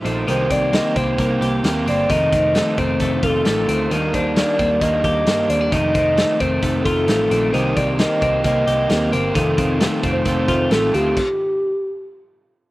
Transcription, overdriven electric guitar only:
0.05 D#3 A3 D#4
0.27 C3 D#3 A#3 C4 G4
0.50 A#3 C4 G4
0.73 C3 D#3 A#3 C4 G4
0.95 A#3 C4 G4
1.18 D#3 A#3 C4 G4
1.41 A#3 C4 G4
1.63 C3 D#3 A#3 C4 G4
1.86 A#3 C4 G4
2.09 F2 C3 D#3 A3 D#4
2.32 D#3 A3 D#4
2.55 F2 C3 D#3 A3 D#4
2.77 D#3 A3 D#4
3.00 C3 D#3 A3 D#4
3.23 D#3 A3 D#4
3.45 F2 C3 D#3 A3 D#4
3.69 D#3 A3 D#4
3.91 D#3 G3 A#3 D4
4.14 G3 A#3 D4
4.36 D#3 G3 A#3 D4
4.58 G3 A#3 D4
4.81 D#3 G3 A#3 D4
5.04 G3 A#3 D4
5.26 D#3 G3 A#3 D4
5.48 G3 A#3 D4
5.71 F2 C3 D#3 A3 D#4
5.93 D#3 A3 D#4
6.16 F2 C3 D#3 A3 D#4
6.39 D#3 A3 D#4
6.61 C3 D#3 A3 D#4
6.85 D#3 A3 D#4
7.07 F2 C3 D#3 A3 D#4
7.30 D#3 A3 D#4
7.52 C3 D#3 A#3 C4 G4
7.75 A#3 C4 G4
7.98 C3 D#3 A#3 C4 G4
8.21 A#3 C4 G4
8.44 D#3 A#3 C4 G4
8.66 A#3 C4 G4
8.89 C3 D#3 A#3 C4 G4
9.11 A#3 C4 G4
9.34 F2 C3 D#3 A3 C4 F4
9.57 D#3 A3 C4 F4
9.80 F2 C3 D#3 A3 C4 F4
10.02 D#3 A3 C4 F4
10.25 D#3 A3 C4 F4
10.48 D#3 A3 C4 F4
10.70 F2 C3 D#3 A3 C4 F4
10.93 D#3 A3 C4 F4

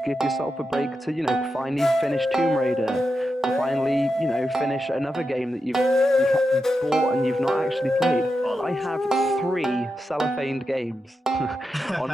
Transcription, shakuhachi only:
Already playing: E5
1.80 E5
2.03 E5
2.11 C5
2.92 B4
3.48 E5
5.75 C5
6.64 B4
6.93 B4
7.76 C5
8.04 B4
8.61 G4
9.20 G#4
9.31 G4

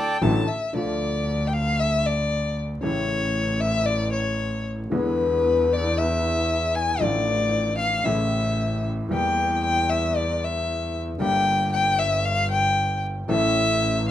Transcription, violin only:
Already playing: G5
0.22 A5
0.48 E5
0.77 D5
1.47 G5
1.53 F5
1.79 E5
2.06 D5
2.84 C#5
3.61 E5
3.86 D5
4.13 C#5
4.95 B4
5.73 D5
5.98 E5
6.75 G#5
7.01 D5
7.78 F5
8.04 E5
9.14 G5
9.65 G5
9.90 E5
10.16 D5
10.44 E5
11.21 G5
11.73 G5
11.99 E5
12.25 F5
12.51 G5
13.30 E5

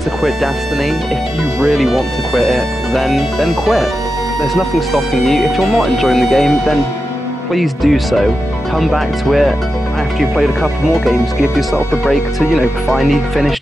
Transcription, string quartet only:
0.05 D3 A3 B3 F#4
2.00 C#5
3.92 C#3 F#3 A#3
5.86 E4
7.79 D3 A3 B3 F#4
9.74 C#5
11.66 C#3 F#3 A#3

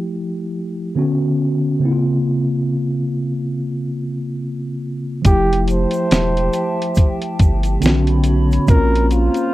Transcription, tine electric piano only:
Already playing: F3 A3 E4 G4
0.95 D3 B3 C#4 F#4
1.79 C#3 A#3 C4
1.85 E4
1.92 F4
5.22 F3 A3
5.26 E4 G4
7.80 D3 B3 C#4 F4
7.89 F#4
8.66 C3 A#3 C4
8.72 C#4 F4

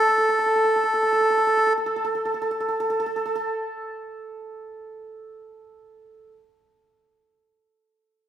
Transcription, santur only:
0.09 A4
0.18 A4
0.29 A4
0.39 A4
0.46 A4
0.56 A4
0.65 A4
0.76 A4
0.84 A4
0.94 A4
1.03 A4
1.13 A4
1.21 A4
1.30 A4
1.37 A4
1.47 A4
1.57 A4
1.67 A4
1.78 A4
1.86 A4
1.96 A4
2.05 A4
2.15 A4
2.25 A4
2.34 A4
2.42 A4
2.51 A4
2.60 A4
2.68 A4
2.80 A4
2.90 A4
3.00 A4
3.06 A4
3.16 A4
3.25 A4
3.35 A4

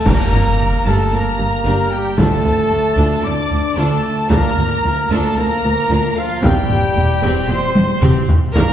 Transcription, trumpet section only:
0.07 A#4
0.86 A4
1.13 A#4
1.92 G4
2.18 A4
3.25 D5
3.78 A4
4.31 A#4
5.10 A4
5.37 A#4
6.17 F4
6.43 G4
7.49 C5
8.56 A#4

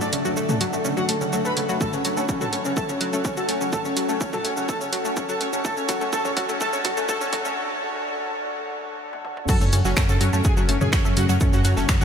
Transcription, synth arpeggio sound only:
0.01 A3
0.13 C#3
0.25 F#3
0.37 A3
0.49 C#3
0.61 F#3
0.73 A3
0.85 C#3
0.97 F#3
1.09 A3
1.21 C#3
1.33 F#3
1.45 A3
1.57 C#3
1.69 F#3
1.81 A3
1.93 C#3
2.05 F#3
2.17 A3
2.29 C#3
2.41 F#3
2.53 A3
2.65 C#3
2.77 A3
2.89 C#3
3.01 F#3
3.13 A3
3.25 C#3
3.37 F#3
3.49 A3
3.61 C#3
3.73 A3
3.85 C#3
3.97 F#3
4.09 A3
4.21 C#3
4.33 F#3
4.45 A3
4.57 C#3
4.69 A3
4.81 C#3
4.93 F#3
5.05 A3
5.17 C#3
5.29 F#3
5.41 A3
5.53 C#3
5.65 A3
5.77 C#3
5.89 F#3
6.01 A3
6.13 A3
6.25 C#3
6.37 F#3
6.49 A3
6.61 A3
6.73 C#3
6.85 F#3
6.97 A3
7.09 A3
7.21 C#3
7.33 F#3
7.45 A3
9.49 F#3 F#4
9.61 A3 A4
9.73 C#3 C#4
9.85 F#3 F#4
9.97 A3 A4
10.09 C#3 C#4
10.21 F#3 F#4
10.33 A3 A4
10.45 C#3 C#4
10.57 F#3 F#4
10.69 A3 A4
10.81 C#3 C#4
10.93 F#3 F#4
11.05 A3 A4
11.17 C#3 C#4
11.29 F#3 F#4
11.41 A3 A4
11.53 C#3 C#4
11.65 F#3 F#4
11.77 A3 A4
11.89 C#3 C#4

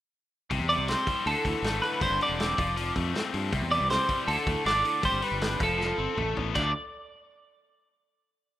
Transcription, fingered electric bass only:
0.51 C2
0.59 E2
0.77 C2
1.26 D2
1.45 D2
1.63 G#1
2.01 G1
2.10 G1
2.29 E1
2.59 F1
2.96 F2
3.34 G2
3.53 C2
3.61 E2
3.81 C2
4.28 D2
4.46 D2
4.66 G#1
5.04 G1
5.12 G1
5.32 G1
5.60 F1
5.98 G1
6.17 A1
6.37 A1
6.56 D2

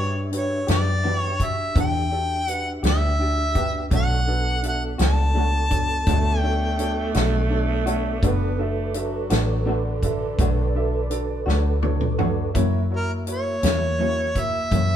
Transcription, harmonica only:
Already playing: C#5
0.37 C#5
0.72 D5
1.18 C#5
1.44 E5
1.80 G5
2.48 F#5
2.89 E5
3.96 F#5
4.68 F#5
5.04 A5
6.40 G5
12.97 A#4
13.32 C#5
14.40 E5

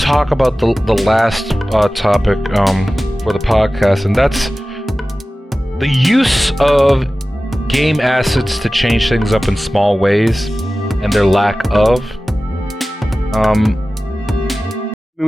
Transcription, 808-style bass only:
0.03 F2
0.13 G1
0.55 D2
0.66 G1
0.77 G1
1.08 G2
1.50 G2
1.72 A#1
2.14 D#1
2.88 G1
2.98 D#1
3.19 D#2
3.51 G1
3.83 G2
4.15 G1
4.88 G1
5.52 F1
5.73 F2
5.84 F1
6.26 F1
6.36 F1
6.79 F2
6.89 G1
7.31 D2
7.42 G1
7.53 G1
7.84 G2
8.27 G2
8.48 A#1
8.90 D#1
10.27 G1
10.59 G2
10.91 G1
11.65 G1
12.28 F1
12.49 F2
12.60 F1
13.02 F1
13.12 F1
13.55 F2
13.65 G1
14.08 D2
14.18 G1
14.29 G1
14.60 G2

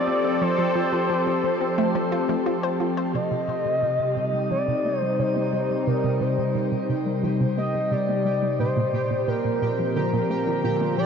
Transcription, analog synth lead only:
Already playing: D5
0.42 C5
3.14 D#5
4.51 D5
4.99 C5
5.19 C5
5.87 A#4
6.21 C5
7.58 D#5
7.91 D5
8.59 C5
9.28 A#4
9.96 A#4
10.98 D5

